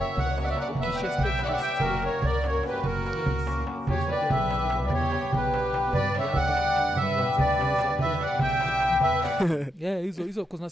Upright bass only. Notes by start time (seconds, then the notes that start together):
0.17 C#2
0.77 E1
1.19 B1
1.81 F#1
2.23 C#2
2.84 F#1
3.26 C#2
3.88 E2
4.31 B1
4.91 E2
5.34 B1
5.93 G2
6.36 D2
6.97 G2
7.39 D2
7.99 E2
8.42 B1
9.02 E2